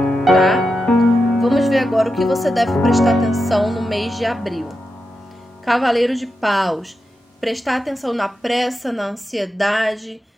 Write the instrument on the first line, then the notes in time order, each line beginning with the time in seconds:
grand piano
Already playing: F#2 C#3 F#3 F#4 A#4 C#5 F#5 G#5
0.27 F#3 A#4 C#5 F#5
0.88 A#3
1.52 C#4
2.18 F#3
2.67 F#2
2.75 C#3
2.83 A#3
2.90 F#4
2.99 C#5
3.07 F#5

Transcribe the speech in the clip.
tá? Vamos ver agora o que você deve prestar atenção no mês de abril. Cavaleiro de Paus, prestar atenção na pressa, na ansiedade,